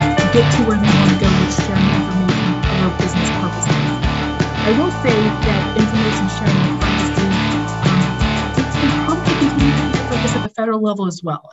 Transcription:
Already playing: picked electric bass D1, transistor combo organ A4 D5 F#5, electric slide guitar F5
0.02 shaker
0.10 shaker
0.17 picked electric bass G1, electric slide guitar D5, snare, crash, shaker
0.33 picked electric bass F#1, distorted electric guitar D2 A2 D3, electric slide guitar D5, shaker
0.52 picked electric bass D1, snare, shaker
0.61 shaker
0.70 shaker
0.79 shaker
0.84 picked electric bass F#1, distorted electric guitar D2 A2 D3, shaker
0.90 snare
0.98 shaker
1.05 snare, shaker
1.13 shaker
1.22 picked electric bass D1, distorted electric guitar D2 A2 D3, transistor combo organ A4 D5 F#5, kick, crash
1.41 open hi-hat
1.58 picked electric bass D1, snare, open hi-hat
1.75 distorted electric guitar D2 A2 D3, open hi-hat
1.92 picked electric bass A1, open hi-hat
2.11 open hi-hat
2.27 picked electric bass B1, distorted electric guitar D2 A2 D3, snare, open hi-hat
2.46 open hi-hat
2.63 picked electric bass D1, distorted electric guitar D2 A2 D3, kick, open hi-hat
2.81 open hi-hat
2.97 picked electric bass D1, snare, open hi-hat
3.14 distorted electric guitar D2 A2 D3, open hi-hat
3.33 picked electric bass A1, open hi-hat
3.53 open hi-hat
3.66 picked electric bass B1, distorted electric guitar D2 A2 D3, snare, open hi-hat
3.87 open hi-hat
4.02 picked electric bass D1, distorted electric guitar D2 A2 D3, transistor combo organ A4 D5, kick, open hi-hat
4.06 transistor combo organ F#5
4.23 open hi-hat
4.37 picked electric bass D1, snare, open hi-hat
4.55 distorted electric guitar D2 A2 D3, open hi-hat
4.74 picked electric bass A1, open hi-hat
4.91 open hi-hat
5.06 picked electric bass B1, distorted electric guitar D2 A2 D3, snare, open hi-hat
5.26 open hi-hat
5.41 picked electric bass D1, distorted electric guitar D2 A2 D3, kick, open hi-hat
5.60 open hi-hat
5.76 picked electric bass D1, snare, open hi-hat
5.94 distorted electric guitar D2 A2 D3, open hi-hat
6.12 picked electric bass A1, open hi-hat
6.29 transistor combo organ A5, open hi-hat
6.46 picked electric bass B1, distorted electric guitar D2 A2 D3, transistor combo organ F#5, snare, open hi-hat
6.62 transistor combo organ D5, open hi-hat
6.76 transistor combo organ A4 D5 F#5
6.81 picked electric bass D1, distorted electric guitar D2 A2 D3, kick, crash, shaker
6.99 open hi-hat, shaker
7.15 picked electric bass D1, snare, open hi-hat, shaker
7.31 distorted electric guitar D2 A2 D3, open hi-hat, shaker
7.41 shaker
7.50 picked electric bass A1, open hi-hat, shaker
7.68 open hi-hat, shaker
7.77 shaker
7.83 picked electric bass B1, distorted electric guitar D2 A2 D3, snare, open hi-hat, shaker
8.01 open hi-hat, shaker
8.19 picked electric bass D1, distorted electric guitar D2 A2 D3, kick, open hi-hat, shaker
8.36 open hi-hat, shaker
8.54 picked electric bass D1, snare, open hi-hat, shaker
8.71 distorted electric guitar D2 A2, open hi-hat, shaker
8.76 distorted electric guitar D3
8.81 shaker
8.89 picked electric bass A1, open hi-hat, shaker
9.09 open hi-hat, shaker
9.25 picked electric bass B1, distorted electric guitar D2 A2 D3, snare, open hi-hat, shaker
9.41 open hi-hat, shaker
9.57 picked electric bass D1, distorted electric guitar D2 A2 D3, transistor combo organ A4 D5 F#5, kick, shaker
9.61 open hi-hat
9.77 open hi-hat, shaker
9.93 picked electric bass D1, snare, open hi-hat, shaker
10.12 distorted electric guitar D2 A2 D3, open hi-hat, shaker
10.22 shaker
10.28 picked electric bass A1, open hi-hat, shaker

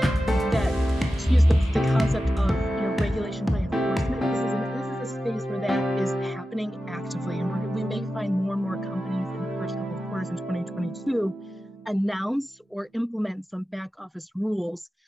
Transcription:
Already playing: analog synth pad C3 G3 A3 D4, supersaw synth C5
0.03 sub bass C2, kick, snare, clap, closed hi-hat, shaker
0.16 closed hi-hat, shaker
0.28 sub bass B1, grand piano G3 A3 D4 G4 A4, open hi-hat, shaker
0.40 closed hi-hat, shaker
0.52 sub bass C2, analog synth pad C3 G3 A3 E4, grand piano A3 C4 E4, kick, closed hi-hat, downlifter
0.65 closed hi-hat
0.77 sub bass C2
0.89 closed hi-hat
1.01 finger snap, kick, closed hi-hat
1.14 closed hi-hat
1.26 sub bass D2
1.38 closed hi-hat
1.51 kick, closed hi-hat
1.63 sub bass C2, closed hi-hat
1.75 sub bass C3, grand piano A3 C4 E4 G4
1.87 closed hi-hat
2.00 sub bass C3, finger snap, kick, closed hi-hat
2.12 closed hi-hat
2.24 sub bass C2
2.37 sub bass B1, closed hi-hat
2.49 grand piano A3 C4 E4 A4, kick
2.98 finger snap, kick
3.48 kick
3.72 grand piano A3 C4 E4 G4
3.97 finger snap, kick
4.21 grand piano C3 G3 C4 F4 G4, analog synth pad C4 F4 G4
5.68 grand piano C3 G3 C4 F4 G4
6.42 analog synth pad C3 G3 A3 D4
8.39 analog synth pad C3 G3 A3 E4

